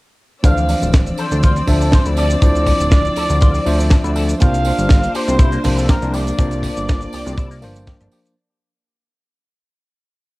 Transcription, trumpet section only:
0.44 F5
1.19 C5
1.43 C5
1.68 A4
1.93 C5
2.18 D5
2.42 D5
4.41 F5
5.15 C5
5.65 C5
5.78 A4
5.90 A#4
6.15 D5

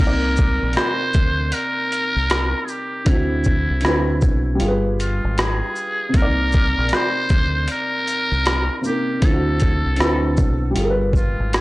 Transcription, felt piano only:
Already playing: C3
0.00 A#3 D#4
0.07 D5
3.05 D3 C4
3.09 E4 F#4
3.82 D3 C4 E4
3.86 F#4 B4
4.55 G3
4.60 F4
4.64 G#4
4.68 B4
6.09 C3
6.13 A#3
6.18 D#4
6.22 D5
8.81 C3 A#3
8.86 D#4 A#4
9.20 D3 C4
9.24 E4 F4
9.33 F#4
9.97 D3 C4 E4
10.02 F#4 B4
10.71 G3
10.75 F4
10.79 G#4
10.84 A#4
10.90 B4

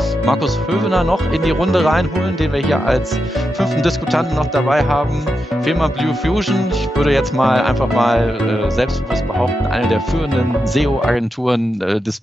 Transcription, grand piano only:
Already playing: C#5
0.46 B4
0.82 A4
0.94 B4
1.30 C#5
1.42 B4
1.66 A4
2.87 C#5
3.35 D5
3.58 E5
4.07 F#5
4.79 B4
5.26 C#5
5.51 D5
5.98 F#5
6.71 A4
7.18 B4
7.35 D5
7.42 C#5
7.90 E5
8.62 C#5
9.10 E5
9.34 F#5
9.82 A5
10.54 C#5
11.02 D5

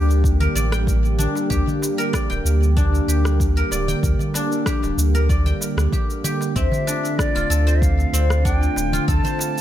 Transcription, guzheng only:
Already playing: D4 G4 A#4 D5 G5
0.40 A#4
0.55 D5
0.72 G5
1.19 D4
1.50 G4
1.98 A#4
2.13 D5
2.30 G5
2.77 D4
3.08 G4
3.57 A#4
3.72 D5
3.88 G5
4.35 D4
4.67 G4
5.15 A#4
5.30 D5
5.46 G5
5.93 G4
6.24 G4
6.56 C4
6.87 D4
7.36 F4
7.50 A4
7.67 C5
8.13 C4
8.45 D4
8.93 F4
9.08 A4
9.25 C5

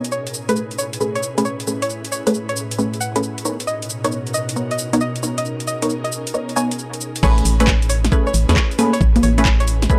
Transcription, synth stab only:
0.49 A3 C#4 G#4 B4
1.01 A3 C#4 G#4 B4
1.38 A3 C#4 G#4 B4
1.67 A3 C#4 G#4 B4
2.27 A3 C#4 G#4 B4
2.78 A3 C#4 G#4 B4
3.16 A3 C#4 G#4 B4
3.45 B3 D#4 A#4 C#5
4.04 B3 D#4 A#4 C#5
4.56 B3 D#4 A#4 C#5
4.93 B3 D#4 A#4 C#5
5.23 B3 D#4 A#4 C#5
5.82 B3 D#4 A#4 C#5
6.34 B3 D#4 A#4 C#5
6.56 B3 D#4 A#4 C#5
7.23 A3 C#4 G#4 B4
7.60 A3 C#4 G#4 B4
8.12 A3 C#4 G#4 B4
8.49 A3 C#4 G#4 B4
8.79 A3 C#4 G#4 B4
9.38 A3 C#4 G#4 B4
9.90 A3 C#4 G#4 B4

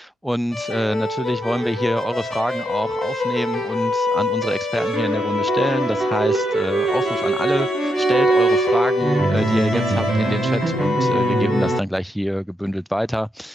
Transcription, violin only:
0.52 D5
0.71 G4
0.89 A4
1.25 B4
1.43 G4
1.60 A4
1.78 B4
1.96 C5
2.13 E5
2.31 D5
2.49 C5
2.68 B4
2.84 A4
3.01 C5
3.19 B4
3.36 A4
3.54 G4
3.71 B4
4.42 D5
4.78 C#5
4.96 B4
6.54 C#5
7.95 D5
8.12 B4
8.30 C#5
8.49 D5
8.67 B4
9.37 E5
9.74 D5
10.09 C5
10.79 B4
11.50 A4

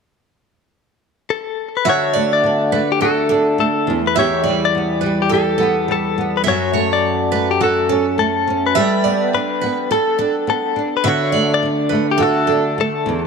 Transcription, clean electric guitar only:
1.30 A4
1.77 B4
1.90 C#5
2.33 D5
2.92 G4
3.02 A4
3.60 A4
4.07 B4
4.19 C#5
4.65 D5
5.22 G4
5.34 A4
5.92 A4
6.37 B4
6.48 C#5
6.93 D5
7.51 G4
7.63 A4
8.19 A4
8.66 B4
9.35 B4
9.92 A4
10.50 A4
10.97 B4
11.08 C#5
11.54 D5
12.11 G4
12.23 A4
12.81 A4

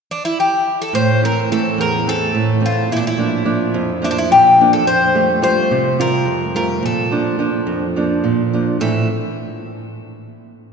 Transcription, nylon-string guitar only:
0.93 A2
1.22 E3 A3 C4
1.52 E3 A3 C4
1.78 E2
2.06 E3 A3 C4
2.35 A2
2.60 E3 A3 C4
2.91 A#2
3.17 F3 A#3 D4
3.45 F3 A#3 D4
3.74 F2
4.02 F3 A#3 D4
4.31 A#2
4.61 F3 A#3 D4
4.87 F2
5.15 G3 A3 F4
5.42 G3 A3 F4
5.71 C3
5.99 G3 C4 F4
6.25 F2
6.55 G3 A3 F4
6.83 A#2
7.11 F3 A#3 D4
7.39 F3 A#3 D4
7.67 F2
7.96 F3 A#3 D4
8.24 A#2
8.53 F3 A#3 D4
8.80 A2 E3 A3 C4 E4

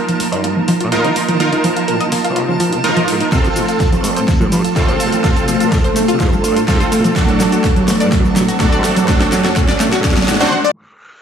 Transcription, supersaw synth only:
Already playing: D#4 F4 A#4
0.92 D#4 F4 A#4
1.40 D#4 F4 A#4
2.84 D#4 F4 A#4
3.32 C4 F4 A4
4.76 C4 F4 A4
5.24 C4 F4 A4
6.68 C4 F4 A4
7.16 D4 F#4 A4
8.60 D4 F#4 A4
9.08 D4 F#4 A4
10.41 D4 F#4 C5

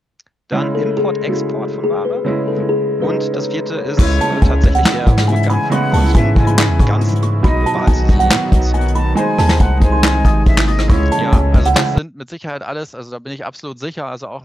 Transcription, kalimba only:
0.53 C#5
0.75 A4
0.97 G#4
1.29 F#4
1.84 G#4
2.05 B4
2.26 C#5
2.48 A4
2.69 G#4
3.02 B4
3.34 C#5
3.77 C#5
3.99 C#6
4.21 A5
4.42 G#5
4.75 F#5
5.28 G#5
5.50 B5
5.72 C#6
5.93 A5
6.15 G#5
6.47 B5
6.80 C#6
7.23 C#6
7.44 B5
7.66 A5
7.87 G#5
8.19 F#5
8.74 G#5
8.95 B5
9.17 G#5
9.38 A5
9.61 G#5
9.92 C6
10.25 D#6
10.68 D#6
10.90 C#6
11.12 A5
11.33 G#5
11.66 F#5

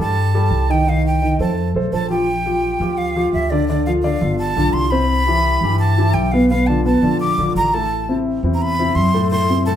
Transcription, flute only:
0.01 A5
0.71 G5
0.89 F5
1.06 G5
1.40 A5
1.93 A5
2.10 G5
2.98 F5
3.33 E5
3.50 D5
3.68 D5
3.86 F5
4.03 F5
4.39 A5
4.73 C6
4.91 B5
5.79 A5
6.14 G5
6.32 F5
6.49 F5
6.67 A5
6.85 A5
7.20 D6
7.57 A#5
7.74 A5
8.54 A#5
8.62 B5
8.95 C6
9.31 C6
9.66 A5

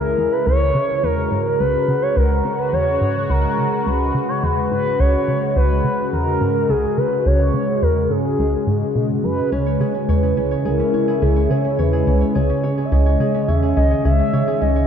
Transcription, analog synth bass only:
Already playing: C#2
0.18 E2
0.46 C#2
0.75 C#3
1.03 E2
1.31 G#2
1.60 C#2
1.88 C#3
2.16 C#2
2.44 C#3
2.73 E2
3.01 G#2
3.29 C#2
3.58 C#3
3.86 C#2
4.15 C#3
4.43 E2
4.71 G#2
5.00 C#2
5.28 C#3
5.56 C#2
5.84 C#3
6.13 E2
6.41 G#2
6.69 C#2
6.97 C#3
7.26 C#2
7.54 C#3
7.82 E2
8.10 G#2
8.39 C#2
8.67 G#2
8.95 B2
9.24 F#2
9.52 C#2
9.80 C#3
10.09 E2
10.37 C#2
10.65 C#2
10.94 C#3
11.22 C#2
11.50 C#3
11.79 E2
12.07 C#2
12.35 C#2
12.64 C#3
12.92 C#2
13.20 C#3
13.48 E2
13.77 C#2
14.05 C#2
14.33 C#3
14.61 C#2

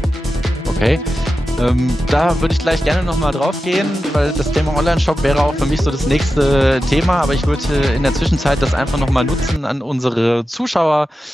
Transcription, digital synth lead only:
4.15 B4
4.25 E4
4.35 E4
4.45 E4
4.56 B4
4.66 E4
4.76 E4
4.87 E4
5.07 E4
5.17 E4
5.28 E4
5.38 E4
5.48 E4
5.59 E4
5.69 E4
5.79 A4
5.89 B3
6.00 B3
6.10 B3
6.20 A4
6.30 B3
6.41 B3
6.51 B3
6.72 B3
6.82 E4
6.92 B3
7.02 B3
7.13 E4
7.23 B3
7.33 B3
7.43 B4
7.54 E4
7.64 E4
7.74 E4
7.85 B4
7.95 E4
8.05 E4
8.15 E4
8.36 E4
8.46 E4
8.57 E4
8.67 E4
8.77 E4
8.87 E4
8.98 E4
9.08 B4
9.18 E4
9.28 E4
9.39 E4
9.49 B4

